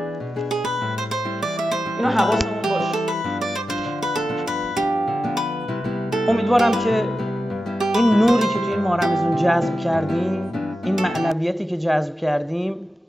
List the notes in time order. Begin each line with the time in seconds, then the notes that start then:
Already playing: E3 B3 D4 G#4 D5
0.20 B2
0.36 B3 D4 G#4
0.51 G#4
0.65 B4
0.81 A2 G3 C4 E4
0.98 C5
1.11 C5
1.25 G3 C4 E4
1.42 E3 D5
1.59 E5
1.71 G3 C4 E4 C5
1.85 G3 C4 E4
2.03 A2
2.19 B4
2.32 G3 C4 E4 A4
2.64 E3 G4
2.79 G3 C4 E4
2.93 A4
3.08 B4
3.24 G2 F3 B3 D4
3.41 D5
3.55 C5
3.68 F3 D4 C5
3.85 D3
4.02 B4
4.15 F3 B3 D4 A4
4.29 F3 B3 D4
4.46 G2 B4
4.76 F3 B3 D4 G4
5.07 D3
5.24 F3 B3 D4
5.37 B4
5.68 C3 G3 B3 E4
5.84 G3 B3 E4
6.12 G3 B3 E4 A4
6.29 G2
6.58 G3 B3 E4 G4
6.72 G3 B3 E4 B4
6.90 C3
7.19 G3 B3 E4
7.50 G2
7.66 G3 B3 E4
7.80 G4
7.94 B4
8.11 C3 G3 B3 E4
8.27 G3 B3 E4 C5
8.41 C5
8.54 G3 E4
8.72 G2
9.00 G3 B3 E4 G4
9.32 C3
9.61 G3 B3 E4
9.93 G2
10.09 G3 B3 E4
10.53 G2 E3 B3 D4
10.83 E3 B3 D4
10.98 A4
11.15 D3 G4